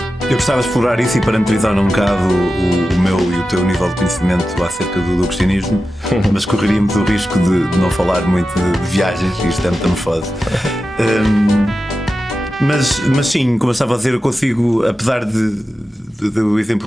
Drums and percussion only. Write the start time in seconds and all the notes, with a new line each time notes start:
0.21 closed hi-hat
0.39 kick, cross-stick
0.62 closed hi-hat
1.05 closed hi-hat
1.23 kick, cross-stick
1.47 closed hi-hat
1.90 closed hi-hat
2.07 kick, cross-stick
2.30 closed hi-hat
2.72 closed hi-hat
2.90 kick, snare
3.05 snare
3.19 snare
3.33 hi-hat pedal
3.57 closed hi-hat
3.74 kick, cross-stick, clap
3.97 closed hi-hat
4.40 closed hi-hat
4.57 kick, cross-stick, clap
4.81 closed hi-hat
5.23 closed hi-hat
5.40 kick, cross-stick, clap
5.63 closed hi-hat
6.06 closed hi-hat
6.23 kick, cross-stick, clap
6.48 open hi-hat
6.66 hi-hat pedal
6.90 closed hi-hat
7.07 kick, cross-stick, clap
7.30 closed hi-hat
7.72 closed hi-hat
7.90 kick, cross-stick, clap
8.15 closed hi-hat
8.57 closed hi-hat
8.74 kick, cross-stick, clap
8.97 closed hi-hat
9.40 closed hi-hat
9.57 kick, snare, clap
9.72 snare
9.86 snare
10.24 closed hi-hat
10.41 kick, cross-stick, clap
10.65 closed hi-hat
11.07 closed hi-hat
11.24 kick, cross-stick, clap
11.49 closed hi-hat
11.90 closed hi-hat
12.08 kick, cross-stick, clap
12.30 closed hi-hat
12.73 closed hi-hat
12.90 kick, cross-stick, clap
13.14 closed hi-hat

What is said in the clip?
Eu gostava de explorar isso e parametrizar um bocado o, o meu e o teu nível de conhecimento acerca do, do cristianismo, mas correríamos o risco de, de não falar muito de, de viagens e isto é metamorfose. Hum, mas, mas sim, como eu estava a dizer, eu consigo, apesar de, de- do exemplo